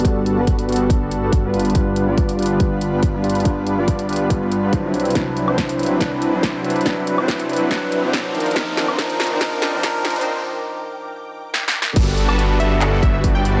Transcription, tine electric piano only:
\new Staff \with { instrumentName = "Tine electric piano" } { \time 4/4 \key g \major \tempo 4 = 141 <g b fis' a'>4. <g b fis' a'>2 r8 | <g d' f' b'>4. <g d' f' b'>2 <g d' f' d''>8 | <g d' f' b'>4. <g d' f' b'>4. <fis d' e' c''>4 | <fis d' e' b'>4. <fis d' e' b'>8 <fis d' e' b'>4. <fis d' e' b'>8 |
<fis d' e' b'>4. <fis d' e' b'>8 <fis d' e' b'>4. <f d' ees' bes'>8 | <f d' ees' bes'>4 <f d' ees' bes'>4 <f d' ees' bes'>4 <f d' ees' bes'>4 | r1 | r1 | }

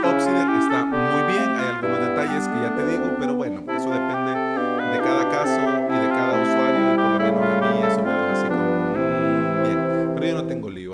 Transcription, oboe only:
\new Staff \with { instrumentName = "Oboe" } { \time 4/4 \key c \major \tempo 4 = 134 e'8 f'8 g'8 a'8 g'4. f'8 | e'4 d'2~ d'8 r8 | e'8 f'8 g'8 a'8 g'8 b'8 g'4 | a'8 g'8 e'8 f'8 e'4. g'8 |
e'8 f'8 g'8 a'8 f'4 d'4 | e'2. r4 | }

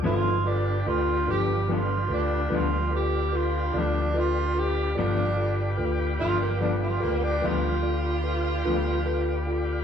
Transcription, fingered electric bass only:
\new Staff \with { instrumentName = "Fingered electric bass" } { \clef bass \time 12/8 \key g \mixolydian \tempo 4. = 49 g,,4 d,8 g,,4 d,8 d,4. d,4. | g,,4 d,8 g,,4 d,8 d,4. d,4. | }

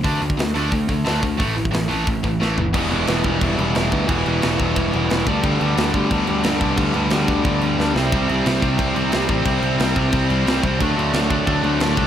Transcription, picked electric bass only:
\new Staff \with { instrumentName = "Picked electric bass" } { \clef bass \time 4/4 \key e \minor \tempo 4 = 179 d,8 d,8 d,8 d,8 d,8 d,8 d,8 d,8 | a,,4 a,,8 a,,8 a,,8 a,,8 a,,8 g,,8 | e,,8 e,,8 e,,8 e,,8 e,,8 e,,8 e,,8 d,8 | e,,8 e,,8 e,,8 e,,8 e,,8 e,,8 e,,8 d,8 |
d,8 d,8 d,8 d,8 d,8 d,8 d,8 c,8 | d,8 d,8 d,8 d,8 d,8 d,8 d,8 c,8 | c,8 c,8 c,8 c,8 c,8 c,8 c,8 a,,8 | c,8 c,8 c,8 c,8 c,8 c,8 c,8 c,8 |
d,8 d,8 d,8 d,8 d,8 d,8 d,8 c,8 | }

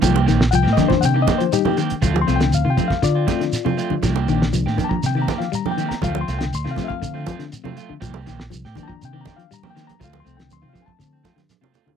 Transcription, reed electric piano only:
<<
  \new Staff \with { instrumentName = "Reed electric piano" } { \time 4/4 \key c \dorian \tempo 4 = 120 r4 \tuplet 3/2 { <fis'' g''>8 ees''8 c''8 <fis'' g''>8 ees''8 c''8 } <ees' g'>8 r8 | \tuplet 3/2 { r8 c'''8 g''8 f''8 g''8 f''8 } <f' d''>2~ | <f' d''>4 \tuplet 3/2 { r4 <a'' bes''>8 g''8 bes''8 f''8 bes''8 g''8 bes''8 } | \tuplet 3/2 { f''8 c'''8 g''8 c'''8 f''8 <e'' f''>8~ } <e'' f''>8 r4. |
r4 \tuplet 3/2 { r4 <a'' bes''>8 g''8 bes''8 f''8 bes''8 g''8 bes''8 } | \tuplet 3/2 { f''8 c'''8 g''8 c'''8 f''8 <aes'' a''>8~ } <aes'' a''>8 r4. | }
  \new Staff \with { instrumentName = "Reed electric piano" } { \time 4/4 \key c \dorian r4. <ees bes d'>2~ <ees bes d'>8 | r8 <f a c'>8 r4. <f a c'>8 r4 | r8 <ees bes d'>2.~ <ees bes d'>8 | r4. <f a c'>2~ <f a c'>8 |
r4. <ees bes d'>2~ <ees bes d'>8 | r8 <f a c'>4. <f a c'>8 r4. | }
>>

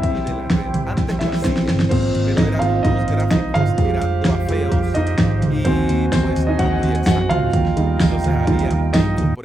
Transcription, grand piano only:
\new Staff \with { instrumentName = "Grand piano" } { \time 4/4 \key aes \major \tempo 4 = 128 << { <e' e''>2~ <e' e''>8 <e' e''>8 <c' c''>4 | c''4 <ees' ees''>8 f''8 <ees' ees''>4 <ees' ees''>8 <f' f''>8~ | <f' f''>2~ <f' f''>8 <ees' ees''>4. | c''4 <c' c''>8. <ees' ees''>16 <ges' ges''>4 <ges' ges''>8 <f' f''>8~ |
<f' f''>2. <ees' ees''>4 | } \\ { <g c' e'>8 r2. r8 | <bes c' f'>4. <bes c' f'>8 r2 | <g aes f'>8 r4 <g aes f'>8 r2 | <bes c' ges'>4. r2 r8 |
r8 <g ees' f'>4. <g ees' f'>8 r4. | } >> }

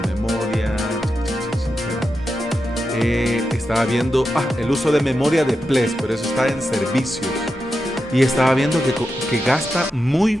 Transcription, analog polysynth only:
\new Staff \with { instrumentName = "Analog polysynth" } { \time 4/4 \key ees \lydian \tempo 4 = 121 r8 <bes c' f' bes' c''>4 <bes c' f' bes' ees''>4 <bes c' f' bes' c''>8 r8 <bes c' f' bes' c''>8 | r8 <bes c' f' bes' c''>4 <bes c' f' bes' ees''>4 <bes c' f' bes' c''>8 r8 <bes c' f' bes' c''>8 | r8 <bes c' f' bes' c''>4 <bes c' f' bes' ees''>4 <bes c' f' bes' c''>8 r8 <bes c' f' bes' c''>8 | r8 <g bes ees' g' bes'>4 <g bes ees' g' ees''>8 r8 <g bes ees' g' bes'>4 <g bes ees' g' ees''>8 |
r8 <g bes ees' g' bes'>4 <g bes ees' g' ees''>8 r8 <g bes ees' g' bes'>4 <g bes ees' g' ees''>8 | }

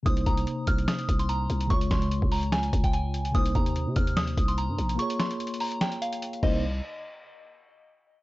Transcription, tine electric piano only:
\new Staff \with { instrumentName = "Tine electric piano" } { \time 4/4 \key c \phrygian \tempo 4 = 146 <c bes ees' c''>1 | <des aes f' des''>1 | <c bes ees' c''>1 | <bes f' aes' des''>2.~ <bes f' aes' des''>8 <c bes ees' c''>8 |
r1 | }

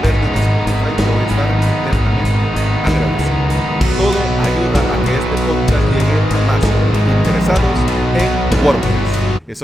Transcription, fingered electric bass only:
\new Staff \with { instrumentName = "Fingered electric bass" } { \clef bass \time 6/8 \key aes \dorian \tempo 4. = 64 aes,,8 aes,,8 aes,,8 aes,,8 aes,,4 | aes,,8 aes,,8 aes,,8 ees,8 des,4 | b,,4 b,,8 b,,8 b,,4 | aes,,4 aes,,8 aes,,8 aes,,8 bes,,8 |
b,,4 b,,8 b,,8 g,,4 | }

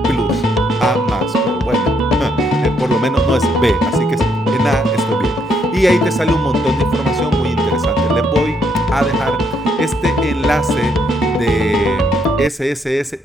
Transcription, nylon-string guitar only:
\new Staff \with { instrumentName = "Nylon-string guitar" } { \time 4/4 \key a \major \tempo 4 = 116 r8 cis'8 a8 r16 b8 cis'8 b8 cis'16 e'8 | d'8 d'8 a8 r16 b8 e'8 b8 cis'16 e'8 | cis'8 cis'8 a8 r16 b8 cis'8 b8 cis'16 e'8 | d'8 d'8 a8 r16 b8 cis'8 b8 cis'16 e'8 |
cis'8 cis'8 a8 r16 b8 cis'8 b8 cis'16 e'8 | d'8 d'8 a8 r16 b8 cis'8 b8 cis'16 e'8 | }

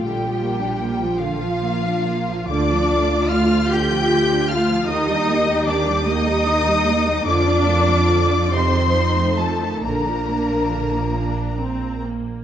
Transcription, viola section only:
\new Staff \with { instrumentName = "Viola section" } { \clef bass \time 6/8 \key bes \major \tempo 4. = 48 << { f'2. | f'2. | g'2. | f'4. ees'4. |
d'4. d'8 c'8 bes8 | } \\ { d16 f16 bes16 d'16 bes16 f16 d16 f16 bes16 d'16 bes16 f16 | d16 f16 a16 d'16 a16 f16 d16 f16 a16 d'16 a16 f16 | ees16 g16 bes16 g16 ees16 g16 bes16 g16 ees16 g16 bes16 g16 | d16 f16 bes16 f16 d16 f16 c16 ees16 f16 a16 f16 ees16 |
d16 f16 bes16 f16 d16 f16 r4. | } >> }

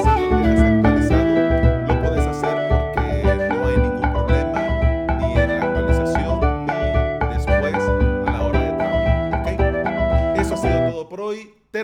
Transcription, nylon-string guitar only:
\new Staff \with { instrumentName = "Nylon-string guitar" } { \clef bass \time 2/4 \key e \minor \tempo 4 = 113 d8 <a d' fis'>8 a,8 <a d' fis'>8 | e8 <b e' g'>8 b,8 <b e' g'>8 | d8 fis'8 d'8 fis'8 | g,8 d'8 b8 d'8 |
e,8 g8 e8 g8 | e,8 g8 e8 g8 | d8 a'8 fis'8 a'8 | g,8 d'8 b8 d'8 |
e,8 g8 e8 g8 | e,8 g8 e8 g8 | <e, b, e b g' b'>8 r4. | }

